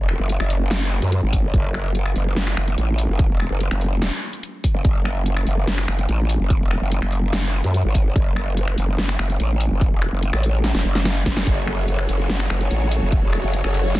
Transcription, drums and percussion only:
0.09 finger snap
0.29 closed hi-hat
0.40 finger snap, closed hi-hat
0.50 open hi-hat
0.71 snare, closed hi-hat
1.02 closed hi-hat
1.12 closed hi-hat
1.33 kick, open hi-hat
1.54 kick, closed hi-hat
1.74 finger snap
1.95 closed hi-hat
2.06 finger snap, closed hi-hat
2.16 open hi-hat
2.36 snare, closed hi-hat
2.47 finger snap
2.57 finger snap
2.68 closed hi-hat
2.78 closed hi-hat
2.98 open hi-hat
3.19 kick, closed hi-hat
3.40 finger snap
3.61 closed hi-hat
3.71 finger snap, closed hi-hat
3.81 open hi-hat
4.02 snare, closed hi-hat
4.33 closed hi-hat
4.43 closed hi-hat
4.64 kick, open hi-hat
4.85 kick, closed hi-hat
5.05 finger snap
5.26 closed hi-hat
5.37 finger snap, closed hi-hat
5.47 open hi-hat
5.67 snare, closed hi-hat
5.78 finger snap
5.88 finger snap
5.99 closed hi-hat
6.09 closed hi-hat
6.29 open hi-hat
6.50 kick, closed hi-hat
6.71 finger snap
6.92 closed hi-hat
7.02 finger snap, closed hi-hat
7.12 open hi-hat
7.33 snare, closed hi-hat
7.64 closed hi-hat
7.74 closed hi-hat
7.95 kick, open hi-hat
8.16 kick, closed hi-hat
8.36 finger snap
8.57 closed hi-hat
8.68 finger snap, closed hi-hat
8.78 open hi-hat
8.98 snare, closed hi-hat
9.09 finger snap
9.19 finger snap
9.30 closed hi-hat
9.40 closed hi-hat
9.61 open hi-hat
9.81 kick, closed hi-hat
10.02 finger snap
10.23 closed hi-hat
10.33 finger snap, closed hi-hat
10.43 open hi-hat
10.64 snare, closed hi-hat
10.75 snare
10.95 snare, closed hi-hat
11.05 snare, closed hi-hat
11.26 kick, snare, open hi-hat
11.37 snare
11.47 kick, closed hi-hat
11.67 finger snap
11.88 closed hi-hat
11.99 finger snap, closed hi-hat
12.09 open hi-hat
12.29 snare, closed hi-hat
12.40 finger snap
12.50 finger snap
12.61 closed hi-hat
12.71 closed hi-hat
12.92 open hi-hat
13.12 kick, closed hi-hat
13.33 finger snap
13.54 closed hi-hat
13.64 finger snap, closed hi-hat
13.74 open hi-hat
13.95 snare, closed hi-hat

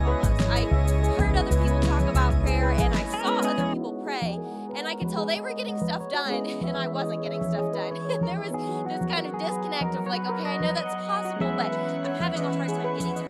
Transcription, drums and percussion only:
0.23 kick, shaker
0.40 snare, low conga, shaker
0.56 shaker
0.88 shaker
1.04 shaker
1.19 kick, low conga, shaker
1.52 shaker
1.68 shaker
1.83 snare, shaker
1.99 low conga, shaker
2.15 shaker
2.30 kick, shaker
2.47 shaker
2.78 kick, low conga, shaker
2.94 snare, shaker
3.11 shaker
3.27 shaker
3.42 shaker
3.58 low conga, shaker
3.74 shaker
4.06 shaker
4.22 low conga, shaker
4.70 shaker
4.86 shaker
5.02 low conga, shaker
5.34 shaker
5.50 shaker
5.66 shaker
5.81 low conga
5.98 shaker
6.14 shaker
6.30 shaker
6.61 low conga, shaker
6.77 shaker
6.94 shaker
7.26 shaker
7.41 low conga, shaker
7.58 shaker
7.90 shaker
8.06 shaker
8.21 low conga, shaker
8.53 shaker
8.70 shaker
8.85 shaker
9.01 low conga
9.17 shaker
9.34 shaker
9.50 shaker
9.81 low conga, shaker
9.97 shaker
10.13 shaker
10.45 shaker
10.60 low conga, shaker
10.77 shaker
11.09 shaker
11.25 shaker
11.40 low conga, shaker
11.73 shaker
11.89 shaker
12.05 shaker
12.20 low conga, shaker
12.37 shaker
12.53 shaker
12.68 shaker
13.00 low conga, shaker
13.16 shaker

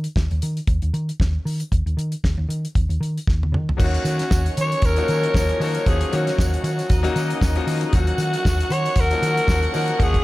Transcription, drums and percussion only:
0.04 closed hi-hat
0.16 kick, snare
0.31 closed hi-hat
0.42 closed hi-hat
0.57 closed hi-hat
0.67 kick, closed hi-hat
0.82 closed hi-hat
0.94 closed hi-hat
1.09 closed hi-hat
1.20 kick, snare
1.47 open hi-hat
1.60 closed hi-hat
1.72 kick, closed hi-hat
1.87 closed hi-hat
1.99 closed hi-hat
2.12 closed hi-hat
2.24 kick, snare
2.50 closed hi-hat
2.65 closed hi-hat
2.75 kick, closed hi-hat
2.90 closed hi-hat
3.03 closed hi-hat
3.18 closed hi-hat
3.27 kick, snare
3.43 high tom
3.54 mid tom
3.69 floor tom
3.80 kick, crash, tambourine
3.94 closed hi-hat
4.05 closed hi-hat, tambourine
4.19 snare, closed hi-hat, tambourine
4.31 kick, snare, tambourine
4.46 closed hi-hat
4.57 closed hi-hat, tambourine
4.72 closed hi-hat
4.82 kick, closed hi-hat, tambourine
4.96 closed hi-hat, tambourine
5.08 closed hi-hat, tambourine
5.23 closed hi-hat
5.34 kick, snare, tambourine
5.49 closed hi-hat
5.61 open hi-hat, tambourine
5.75 closed hi-hat, tambourine
5.86 kick, closed hi-hat, tambourine
6.01 closed hi-hat
6.13 closed hi-hat, tambourine
6.27 snare, closed hi-hat, tambourine
6.39 kick, snare, tambourine
6.54 closed hi-hat
6.64 closed hi-hat, tambourine
6.79 closed hi-hat, tambourine
6.90 kick, closed hi-hat, tambourine
7.04 closed hi-hat, tambourine
7.16 closed hi-hat, tambourine
7.30 closed hi-hat
7.41 kick, snare, tambourine
7.55 closed hi-hat
7.68 open hi-hat, tambourine
7.81 closed hi-hat, tambourine
7.93 kick, closed hi-hat, tambourine
8.07 closed hi-hat
8.18 closed hi-hat, tambourine
8.33 closed hi-hat, tambourine
8.45 kick, snare, tambourine
8.60 closed hi-hat
8.70 closed hi-hat, tambourine
8.86 closed hi-hat
8.96 kick, closed hi-hat, tambourine
9.11 closed hi-hat, tambourine
9.23 closed hi-hat, tambourine
9.37 closed hi-hat
9.48 kick, snare, tambourine
9.63 closed hi-hat
9.74 open hi-hat, tambourine
9.88 closed hi-hat
10.00 kick, closed hi-hat, tambourine
10.14 kick, closed hi-hat

